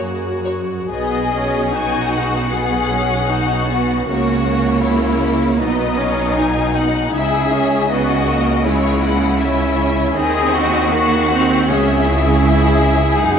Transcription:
Already playing: double bass section F#2, cello section A#3, viola section F#4, violin section A#4
0.45 violin section C#5
0.89 double bass section B1, cello section B2, viola section B3, violin section G#4 D#5
1.34 viola section C#4
1.71 viola section D#4, violin section F#4 G#5
2.13 violin section F#5
2.50 viola section B3, violin section G#4
2.91 viola section C#4
3.29 viola section D#4, violin section F#4
3.69 viola section B3
4.07 double bass section C#2, cello section C#3, viola section A#3, violin section F#4 C#5
4.48 viola section A#3
4.83 violin section E4
5.60 double bass section B1, cello section B2, viola section B3, violin section D#4 D#5
5.99 viola section C#4
6.37 viola section D#4, violin section G#5
6.76 violin section F#5
7.13 double bass section C#2, cello section C#3, viola section E4, violin section G#4 E5
7.52 viola section C#4
7.90 viola section B3, violin section F#4 D#5
8.27 viola section A#3
8.65 viola section G#3, violin section E4 C#5
9.03 violin section F#5
9.39 viola section C#4, violin section E5
10.15 double bass section D#2, cello section D#3, viola section C4, violin section G#4 D#5
10.55 violin section F#4
10.94 viola section A#3, violin section F#4 F#5
11.33 viola section C4
11.69 double bass section C#2, cello section C#3, viola section C#4, violin section G#4 E5
12.07 viola section E4
12.43 violin section E5
13.18 double bass section F#1, cello section F#2, viola section D#4, violin section F#5

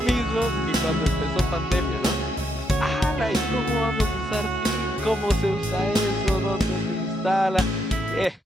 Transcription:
Already playing: fm electric piano E3 C#4 F#4, clean electric guitar G#3 C#4, string machine C#4 E5 G#5 E6, alto saxophone G#4
0.07 picked electric bass C#2, fm electric piano E3 G#3 C#4 F#4, clean electric guitar E3 G#4, alto saxophone F#4, kick, closed hi-hat
0.41 picked electric bass C#2, clean electric guitar G#3, closed hi-hat
0.57 fm electric piano E3 A3 C#4 G#4
0.74 picked electric bass C#2, alto saxophone E4, clean electric guitar F#4, snare, closed hi-hat, tambourine
0.89 fm electric piano E3 G#3 C#4 G#4, clean electric guitar G#4
1.06 picked electric bass C#2, clean electric guitar G#3, kick, closed hi-hat
1.39 picked electric bass C#2, clean electric guitar B3, alto saxophone F#4, kick, closed hi-hat
1.56 clean electric guitar C#4
1.71 picked electric bass C#2, fm electric piano E3 G#3 C#4 G#4, clean electric guitar G#3, kick, closed hi-hat
2.04 picked electric bass C#2, clean electric guitar C#4, snare, closed hi-hat, tambourine
2.37 picked electric bass C#2, clean electric guitar G#3, open hi-hat
2.68 picked electric bass D2, fm electric piano D3 A3 C#4 F#4, clean electric guitar A3 F#4, alto saxophone C#5, string machine F#5, kick, closed hi-hat
3.02 picked electric bass D2, clean electric guitar A3, kick, closed hi-hat
3.17 fm electric piano D3 A3 C#4 E4, alto saxophone B4
3.35 picked electric bass D2, clean electric guitar F#4, alto saxophone A4, snare, closed hi-hat, tambourine
3.50 fm electric piano D3 A3 C#4 F#4
3.67 picked electric bass D2, clean electric guitar A3, closed hi-hat
4.00 picked electric bass D2, clean electric guitar C#4, alto saxophone F#4, kick, closed hi-hat
4.33 picked electric bass D2, clean electric guitar A3, closed hi-hat
4.65 picked electric bass D2, clean electric guitar C#4, snare, closed hi-hat, tambourine
4.98 picked electric bass D2, clean electric guitar A3, alto saxophone G#4, open hi-hat
5.29 picked electric bass A1, fm electric piano E3 A3 C#4 G#4, clean electric guitar E3 G#4, string machine E5 G#5 E6, kick, closed hi-hat
5.63 picked electric bass A1, clean electric guitar G#3, closed hi-hat
5.78 fm electric piano E3 A3 C#4 G#4
5.95 picked electric bass A1, clean electric guitar G#4, snare, closed hi-hat, tambourine
6.11 fm electric piano E3 C#4 G#4
6.28 picked electric bass A1, clean electric guitar G#3, kick, closed hi-hat
6.60 picked electric bass A1, fm electric piano E3 A3 C#4 G#4, kick, snare, crash
7.58 picked electric bass A1, fm electric piano E3 A3 C#4 G#4, kick, snare, crash
7.90 picked electric bass A1, fm electric piano E3 B3 C#4 A4, alto saxophone E4, kick, closed hi-hat
8.08 closed hi-hat

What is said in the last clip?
mismo que cuando empezó pandemia, ¿no? ¡Hala! ¿Y cómo vamos a usar Teams? ¿Cómo se usa eso? ¿Dónde se instala? Eh,